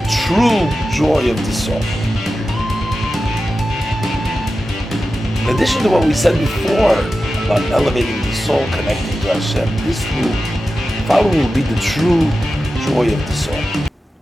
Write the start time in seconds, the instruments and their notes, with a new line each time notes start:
Already playing: picked electric bass A1, distorted electric guitar A2
0.05 lead electric guitar A5, kick, ride
0.16 picked electric bass C2, distorted electric guitar C3, kick
0.27 picked electric bass A1, distorted electric guitar A2, kick, ride
0.38 picked electric bass A1, distorted electric guitar A2, kick
0.48 picked electric bass C2, distorted electric guitar C3, snare, ride
0.60 picked electric bass A1, distorted electric guitar A2, kick
0.71 picked electric bass E2, distorted electric guitar E3, kick, ride
0.82 picked electric bass A1, distorted electric guitar A2, kick
0.93 picked electric bass A1, distorted electric guitar A2, kick, ride
1.04 picked electric bass A1, distorted electric guitar A2, kick
1.15 picked electric bass G2, distorted electric guitar G3, kick, ride
1.26 picked electric bass A1, distorted electric guitar A2, kick
1.37 picked electric bass A1, distorted electric guitar A2, snare, ride
1.48 picked electric bass A1, distorted electric guitar A2, kick
1.59 picked electric bass A1, distorted electric guitar A2, kick, ride
1.71 picked electric bass A1, distorted electric guitar A2, kick
1.81 picked electric bass A1, distorted electric guitar A2, kick, crash
1.93 picked electric bass A1, distorted electric guitar A2, kick
2.04 picked electric bass A1, distorted electric guitar A2, kick, ride
2.15 picked electric bass G2, distorted electric guitar G3, kick
2.25 picked electric bass A1, distorted electric guitar A2, snare, ride
2.48 picked electric bass A1, distorted electric guitar A2, lead electric guitar C6, kick, ride
2.59 picked electric bass A1, distorted electric guitar A2, kick
2.70 picked electric bass A1, distorted electric guitar A2, kick, ride
2.81 picked electric bass A1, distorted electric guitar A2, kick
2.92 picked electric bass A1, distorted electric guitar A2, kick, ride
3.03 picked electric bass D2, distorted electric guitar D3, kick
3.13 picked electric bass A1, distorted electric guitar A2, lead electric guitar A5, snare, ride
3.26 picked electric bass A1, distorted electric guitar A2, kick
3.37 lead electric guitar G5, ride
3.48 picked electric bass A1, distorted electric guitar A2, kick
3.59 lead electric guitar A5, kick, ride
3.70 picked electric bass C2, distorted electric guitar C3, kick
3.81 picked electric bass A1, distorted electric guitar A2, kick, ride
3.92 picked electric bass A1, distorted electric guitar A2, kick
4.02 picked electric bass C2, distorted electric guitar C3, snare, ride
4.14 picked electric bass A1, distorted electric guitar A2, kick
4.25 picked electric bass E2, distorted electric guitar E3, kick, ride
4.36 picked electric bass A1, distorted electric guitar A2, kick
4.47 picked electric bass A1, distorted electric guitar A2, kick, ride
4.58 picked electric bass A1, distorted electric guitar A2, kick
4.69 picked electric bass G2, distorted electric guitar G3, kick, ride
4.80 picked electric bass A1, distorted electric guitar A2, kick
4.91 picked electric bass A1, distorted electric guitar A2, snare, ride
5.02 picked electric bass A1, distorted electric guitar A2, kick
5.14 picked electric bass A1, distorted electric guitar A2, kick, ride
5.25 picked electric bass A1, distorted electric guitar A2, kick
5.36 picked electric bass A1, distorted electric guitar A2, kick, ride
5.46 picked electric bass A1, distorted electric guitar A2, lead electric guitar C6, kick
5.58 picked electric bass A1, distorted electric guitar A2, lead electric guitar A5, kick, ride
5.68 picked electric bass G2, distorted electric guitar G3, lead electric guitar C6, kick
5.80 picked electric bass A1, distorted electric guitar A2, lead electric guitar G5, snare, ride
5.92 lead electric guitar E5
6.02 picked electric bass A1, distorted electric guitar A2, lead electric guitar G5, kick, ride
6.13 picked electric bass A1, distorted electric guitar A2, lead electric guitar D5, kick
6.24 picked electric bass A1, distorted electric guitar A2, lead electric guitar C5, kick, ride
6.35 picked electric bass A1, distorted electric guitar A2, lead electric guitar D5, kick
6.44 picked electric bass A1, distorted electric guitar A2, lead electric guitar A4, kick, ride
6.56 picked electric bass D2, distorted electric guitar D3, lead electric guitar G4, kick
6.67 picked electric bass A1, distorted electric guitar A2, lead electric guitar A4, snare, ride
6.79 picked electric bass A1, distorted electric guitar A2, kick
6.88 lead electric guitar A4, ride
7.01 picked electric bass A1, distorted electric guitar A2, kick
7.12 kick, ride
7.22 picked electric bass C2, distorted electric guitar C3, kick
7.34 picked electric bass A1, distorted electric guitar A2, kick, ride
7.45 picked electric bass A1, distorted electric guitar A2, kick
7.55 picked electric bass C2, distorted electric guitar C3, snare, ride
7.66 picked electric bass A1, distorted electric guitar A2, kick
7.78 picked electric bass E2, distorted electric guitar E3, kick, ride
7.89 picked electric bass A1, distorted electric guitar A2, kick
8.00 picked electric bass B1, distorted electric guitar B2, kick, ride
8.23 picked electric bass A1, distorted electric guitar A2, kick, ride
8.46 snare
8.55 picked electric bass E2, distorted electric guitar E3
8.67 picked electric bass A1, distorted electric guitar A2, mid tom
8.78 floor tom
8.89 picked electric bass A1, distorted electric guitar A2, kick, crash
9.00 picked electric bass A1, distorted electric guitar A2, kick
9.11 picked electric bass A1, distorted electric guitar A2, kick, ride
9.22 picked electric bass G2, distorted electric guitar G3, kick
9.33 picked electric bass A1, distorted electric guitar A2, snare, ride
9.56 picked electric bass A1, distorted electric guitar A2, kick, ride
9.67 picked electric bass A1, distorted electric guitar A2, kick
9.78 picked electric bass A1, distorted electric guitar A2, kick, ride
9.88 picked electric bass A1, distorted electric guitar A2, kick
10.00 picked electric bass A1, distorted electric guitar A2, kick, ride
10.10 picked electric bass D2, distorted electric guitar D3, kick
10.22 picked electric bass A1, distorted electric guitar A2, snare, ride
10.32 picked electric bass A1, distorted electric guitar A2, kick
10.45 ride
10.54 picked electric bass A1, distorted electric guitar A2, kick
10.67 kick, ride
10.78 picked electric bass C2, distorted electric guitar C3, kick
10.89 picked electric bass A1, distorted electric guitar A2, kick, ride
10.99 picked electric bass A1, distorted electric guitar A2, kick
11.09 picked electric bass C2, distorted electric guitar C3, snare, ride
11.21 picked electric bass A1, distorted electric guitar A2, kick
11.32 picked electric bass E2, distorted electric guitar E3, kick, ride
11.44 picked electric bass A1, distorted electric guitar A2, kick
11.54 picked electric bass A1, distorted electric guitar A2, kick, ride
11.65 picked electric bass A1, distorted electric guitar A2, kick
11.76 picked electric bass G2, distorted electric guitar G3, kick, ride
11.88 picked electric bass A1, distorted electric guitar A2, kick
11.97 picked electric bass A1, distorted electric guitar A2, snare, ride
12.10 picked electric bass A1, distorted electric guitar A2, kick
12.20 picked electric bass A1, distorted electric guitar A2, kick, ride
12.31 picked electric bass A1, distorted electric guitar A2, kick
12.42 picked electric bass D2, distorted electric guitar D3, kick, ride
12.53 picked electric bass D2, distorted electric guitar D3, kick
12.64 picked electric bass D2, distorted electric guitar D3, kick, ride
12.76 picked electric bass C3, distorted electric guitar C4, kick
12.86 picked electric bass D2, distorted electric guitar D3, snare, ride
13.08 picked electric bass D2, distorted electric guitar D3, kick, ride
13.19 picked electric bass D2, distorted electric guitar D3, kick
13.30 picked electric bass D2, distorted electric guitar D3, kick, ride
13.41 picked electric bass D2, distorted electric guitar D3, kick
13.52 picked electric bass D2, distorted electric guitar D3, kick, ride
13.62 picked electric bass G2, distorted electric guitar G3, kick
13.73 picked electric bass D2, distorted electric guitar D3, snare, ride
13.84 distorted electric guitar D3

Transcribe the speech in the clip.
true joy of the soul. In addition to what we said before about elevating the soul, connecting to Hashem, this will, following will be the true joy of the soul.